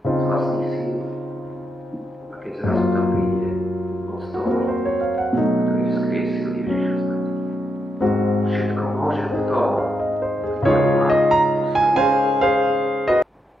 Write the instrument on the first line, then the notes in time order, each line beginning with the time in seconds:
grand piano
0.04 C#3 C4 D#4 F4
2.64 F#2 F#3
2.71 A#3 F4
4.34 F#4
4.45 A#3 C4 F#4
4.51 A#4
4.68 C5
4.85 C#5
5.01 F5
5.18 F#5
5.33 B2 F#3 A3
5.38 D#4
6.66 F#3 C#4
8.01 G#2 G#3 C4 F#4
9.31 C4 D#4 G#4
9.78 F5
10.00 D#5
10.22 C5
10.44 G#4
10.62 C#3 G#3 D#4 F4 G#4 C#5
10.68 F5
11.10 D#5
11.31 A#5
11.75 G#5
11.95 C#4 G#4 C5 F5 G#5
12.41 G#4 C5 F5
13.08 F#4 B4 D#5